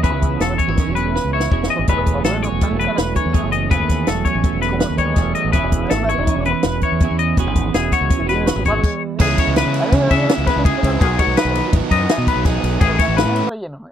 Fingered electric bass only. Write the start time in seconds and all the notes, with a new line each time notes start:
Already playing: E2
0.12 C#2
0.40 E1
0.68 G#1
0.88 E1
1.25 C#2
1.52 E1
1.79 G#1
1.88 E1
1.97 E1
2.24 A1
2.52 E1
2.71 E1
2.98 E1
3.26 E2
3.44 F#1
3.80 D#2
4.08 E1
4.35 A1
4.53 E1
4.90 D#2
5.17 E1
5.45 A1
5.54 E1
5.63 E1
5.91 G#1
6.18 E1
6.36 E1
6.64 E1
6.92 E2
7.11 E2
7.38 E1
7.47 G#1
7.74 E1
8.01 C#2
8.20 E1
8.56 G#1
9.20 C#2
9.47 C#2
9.66 C#3
9.92 C#3
10.11 C#3
10.38 C#2
10.56 C#2
10.83 C#2
11.01 B1
11.27 B1
11.45 B1
11.73 G#1
11.91 F#2
12.18 B2
12.36 B1
12.63 B1
12.81 A1
13.08 A1
13.25 A2